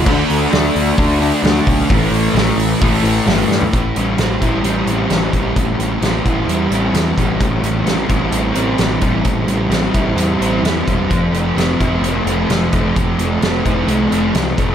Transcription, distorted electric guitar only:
X:1
M:4/4
L:1/8
Q:1/4=130
K:Am
V:1 name="Distorted electric guitar"
[D,A,D]2 [D,A,D]2 [D,A,D] [A,D] [D,A,D]2 | [A,,E,A,]2 [A,,E,A,]2 [A,,E,A,] [E,A,] [A,,E,A,]2 | A,, G, C E G, C E, G, | A,, G, C E G, C E, G, |
A,, G, C E G, C E, G, | A,, G, C E G, C E, G, | F, A, C E A, C F, A, | F, A, C E A, C F, A, |]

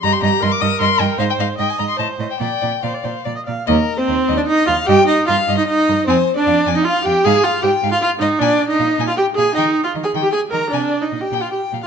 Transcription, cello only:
X:1
M:3/4
L:1/8
Q:1/4=153
K:Eb
V:1 name="Cello" clef=bass
G,, G,, G,, G,, G,, G,, | A,, A,, A,, A,, =A,, A,, | B,, B,, B,, B,, B,, B,, | E,, z E,, E,, z E,, |
G,, z G,, G,, z G,, | F,, z F,, F,, z F,, | A,, z A,, A,, z A,, | B,, z B,, B,, z B,, |
E, z E, E, z E, | C, z B,, B,, z B,, |]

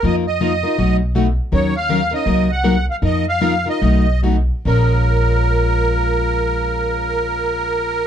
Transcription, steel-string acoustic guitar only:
X:1
M:4/4
L:1/16
Q:"Swing" 1/4=148
K:Bbm
V:1 name="Steel-string acoustic guitar"
[F,B,EFB]2 z2 [F,B,EFB] z [EFB]2 [=B,,^F,=A,^D^F]2 z2 [B,,F,A,DF] z3 | [E,G,DEB]2 z2 [E,G,DEB] z [DEB]2 [C,G,B,EB]2 z2 [C,G,B,EB] z3 | [F,B,EFB]2 z2 [F,B,EFB] z [EFB]2 [=B,,^F,=A,^D^F]2 z2 [B,,F,A,DF] z3 | [B,,F,A,DFB]16- |
[B,,F,A,DFB]16 |]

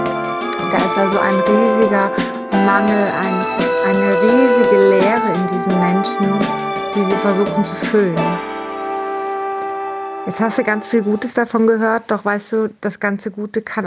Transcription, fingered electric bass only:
X:1
M:4/4
L:1/16
Q:1/4=85
K:C
V:1 name="Fingered electric bass" clef=bass
D,,2 z A,,,3 B,,,2 z6 C,,2- | C,,2 z B,,,3 C,,4 B,,,2 z2 B,,,2 | C,,2 z D,,3 C,,4 E,,2 z2 C,,2- | C,,16 |]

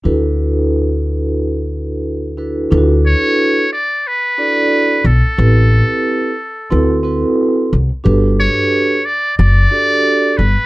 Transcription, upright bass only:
X:1
M:4/4
L:1/16
Q:"Swing 16ths" 1/4=90
K:D
V:1 name="Upright bass" clef=bass
D,,16 | D,,3 z8 z3 B,,, z | A,,,3 z4 z D,,4 z2 =C,, z | G,,,3 z4 z F,,,2 z4 G,,, z |]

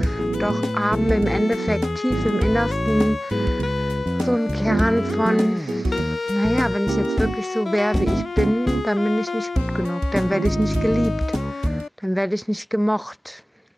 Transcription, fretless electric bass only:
X:1
M:4/4
L:1/16
Q:"Swing 16ths" 1/4=101
K:C#phr
V:1 name="Fretless electric bass" clef=bass
A,,,3 A,,3 C,, z A,,, z2 E,,2 z G,,, z | G,,,3 D,,2 z G,, z C,,3 ^E,,2 z C,,2 | F,,3 F,3 A,, z ^D,, z2 ^A,,,2 z C,, z | G,,, z4 G,,, G,,, z C,, z C,, z4 z |
[K:Bbm] B,,,2 z2 B,,, z A,,,3 A,,,2 z D,, z E,, z |]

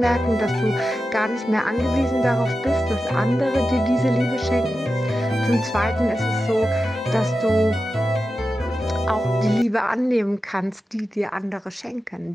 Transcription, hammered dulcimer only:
X:1
M:2/4
L:1/16
Q:1/4=137
K:none
V:1 name="Hammered dulcimer"
[G,B,E]2 z [G,B,E] z2 [G,B,E] z | [A,CE]2 z [A,CE] z2 [A,CE] z | [G,B,E]2 z [G,B,E] z2 [G,B,E] z | [G,B,E]2 z [G,B,E] z2 [G,B,E] z |
[G,B,E]2 z [G,B,E] z2 [G,B,E] z | [G,B,G]2 z [G,B,E] z2 [G,B,E] z | [A,CE]2 z [A,CE] z2 [A,CE] z | [A,CE]2 z [A,C^D] z2 [A,CE] z |
[^F,B,^D]2 z [F,B,D] z2 [F,B,D] z | [A,CE]2 z [A,CE] z2 [A,CE] z | [G,B,E]2 z [G,B,E] z2 [G,B,E] z |]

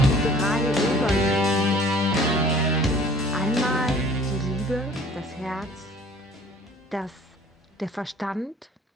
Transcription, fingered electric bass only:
X:1
M:4/4
L:1/8
Q:1/4=86
K:Clyd
V:1 name="Fingered electric bass" clef=bass
D,,3 G,,3 _E,,2 | D,,3 C,,3 E,,2 | G,,3 C, E,,2 G,,2 |]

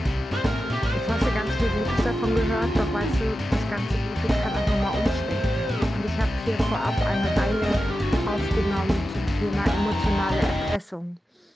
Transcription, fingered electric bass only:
X:1
M:4/4
L:1/8
Q:"Swing" 1/4=156
K:Cmix
V:1 name="Fingered electric bass" clef=bass
C,, G,, A,, B,, A,, E,, B,,, C,, | F,,, F,,, A,,, C,, D,, _E,, D,, A,,, | C,, G,, A,, B,, A,, E,, B,,, C,, | C,, C,, E,, G,, A,, B,, A,, E,, |
C,, G,, A,, B,, A,, E,, B,,, F,,, | G,,, G,,, =B,,, D,, E,, F,, E,, B,,, | G,,, D,, E,, F,, E,, =B,,, F,,, E,,, |]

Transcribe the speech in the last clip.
Jetzt hast du ganz viel Gutes davon gehört, doch weißt du, das ganze Gute kann auch nochmal umschwenken. Und ich habe hier vorab eine Reihe aufgenommen zum Thema emotionale Erpressung